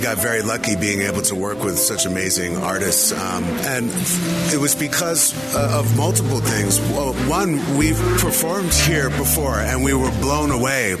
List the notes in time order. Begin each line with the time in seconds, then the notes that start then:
Already playing: A3 C4 G4 B4 D5
0.19 E5
0.62 A3 G4 A4 E5
0.68 C5
1.08 C5
1.51 D4 C5 E5
1.57 F4
1.78 C5
1.97 E5
2.58 D5
2.87 C5
3.47 B4
3.76 A4
4.20 D4 E4 C5 E5
4.25 D5
4.66 C4
5.36 C4
5.53 A1 A3 B3 G4 B4, closed hi-hat
5.58 A4
5.80 closed hi-hat
5.84 cross-stick
6.01 closed hi-hat
6.25 A3, closed hi-hat
6.45 C4, cross-stick, closed hi-hat
6.70 D4, closed hi-hat
6.90 B1, closed hi-hat
7.13 closed hi-hat
7.34 E4, closed hi-hat
7.59 closed hi-hat
7.77 A1 A3 E4 G4 B4, closed hi-hat
7.83 C5
8.04 closed hi-hat
8.24 C4, cross-stick, closed hi-hat
8.49 closed hi-hat
8.68 D2 D4 D5 E5, closed hi-hat
8.74 F5
8.88 D4
8.94 C4, closed hi-hat
9.13 B3, closed hi-hat
9.38 closed hi-hat
9.59 closed hi-hat
9.83 A3, closed hi-hat
10.03 C4, cross-stick, closed hi-hat
10.28 D4, closed hi-hat
10.48 B1, closed hi-hat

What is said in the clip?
got very lucky being able to work with such amazing artists. Um, and it was because uh, of multiple things. One, we've performed here before, and we were blown away